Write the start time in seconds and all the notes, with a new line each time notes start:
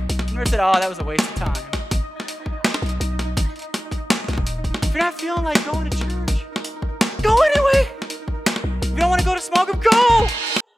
Already playing: D#4 D#5, impact
0.09 B1, closed hi-hat
0.19 snare
0.28 closed hi-hat
0.46 G#1, kick, closed hi-hat
0.74 snare
0.82 closed hi-hat
1.00 kick
1.19 snare, closed hi-hat
1.37 D#1, closed hi-hat
1.46 kick
1.55 closed hi-hat
1.73 kick, snare, closed hi-hat
1.91 G#1, kick, closed hi-hat
2.20 snare
2.28 closed hi-hat
2.46 kick
2.65 snare
2.74 snare
2.82 B1, closed hi-hat
2.86 closed hi-hat
2.89 closed hi-hat
3.00 B1, closed hi-hat
3.19 snare, closed hi-hat
3.37 G#1, kick, closed hi-hat
3.56 closed hi-hat
3.59 closed hi-hat
3.62 closed hi-hat
3.74 snare, closed hi-hat
3.91 kick, closed hi-hat
4.10 snare, closed hi-hat
4.20 snare
4.24 snare
4.28 B1, snare, closed hi-hat
4.33 snare
4.38 D#1, kick
4.47 closed hi-hat
4.64 kick, closed hi-hat
4.74 snare
4.82 G#1 A#4, kick, closed hi-hat
5.01 snare
5.19 closed hi-hat
5.37 kick
5.55 snare, closed hi-hat
5.73 B1, closed hi-hat
5.92 B1, closed hi-hat
6.01 snare
6.10 closed hi-hat
6.28 G#1, kick, closed hi-hat
6.56 snare
6.64 closed hi-hat
6.82 kick
7.01 snare, closed hi-hat
7.19 D#1, closed hi-hat
7.29 kick
7.37 closed hi-hat
7.55 kick, snare, closed hi-hat
7.73 G#1, kick, closed hi-hat
8.02 snare
8.10 closed hi-hat
8.28 kick
8.46 snare, closed hi-hat
8.56 snare
8.64 B1
8.82 B1, closed hi-hat
9.01 snare, closed hi-hat
9.19 G#1, kick, closed hi-hat
9.37 closed hi-hat
9.55 snare, closed hi-hat
9.73 kick
9.91 snare, closed hi-hat, reverse cymbal
10.02 snare
10.10 D#1, closed hi-hat
10.19 kick
10.29 closed hi-hat
10.47 closed hi-hat
10.56 snare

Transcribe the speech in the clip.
I've never said, oh, that was a waste of time. if you're not feeling like going to church, go anyway. If you don't want to go to small group, go.